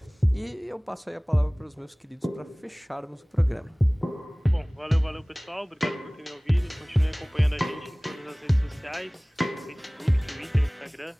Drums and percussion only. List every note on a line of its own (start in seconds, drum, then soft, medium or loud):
0.23 kick medium
0.43 closed hi-hat medium
0.88 closed hi-hat medium
1.33 kick loud
1.33 closed hi-hat medium
1.77 closed hi-hat medium
2.22 cross-stick medium
2.22 closed hi-hat medium
2.67 closed hi-hat medium
3.12 closed hi-hat medium
3.38 kick medium
3.56 closed hi-hat medium
3.81 kick medium
4.01 cross-stick medium
4.01 closed hi-hat medium
4.46 kick medium
4.46 closed hi-hat medium
4.91 kick loud
4.91 closed hi-hat medium
5.36 closed hi-hat medium
5.81 cross-stick loud
5.81 closed hi-hat medium
6.26 closed hi-hat medium
6.49 kick medium
6.70 closed hi-hat medium
6.96 kick medium
7.13 closed hi-hat medium
7.39 kick medium
7.59 cross-stick medium
7.59 closed hi-hat medium
8.04 cross-stick soft
8.04 closed hi-hat medium
8.49 kick loud
8.49 closed hi-hat loud
8.94 closed hi-hat medium
9.39 cross-stick loud
9.39 closed hi-hat medium
9.84 closed hi-hat medium
10.08 kick medium
10.28 closed hi-hat medium
10.55 kick medium